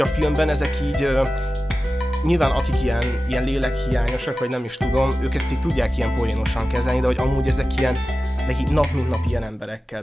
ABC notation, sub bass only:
X:1
M:4/4
L:1/8
Q:"Swing 16ths" 1/4=101
K:C
V:1 name="Sub bass" clef=bass
C,,3 G,,,3 C,,2 | C,,3 G,,,3 z2 | C,,3 C,,3 C,,2 | C,,3 C,,2 E,,2 z |]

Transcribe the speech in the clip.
a filmben ezek így... Nyilván akik ilyen, ilyen lélekhiányosak, vagy nem is tudom, ők ezt így tudják ilyen poénosan kezelni, de hogy amúgy ezek ilyen, meg így nap mint nap ilyen emberekkel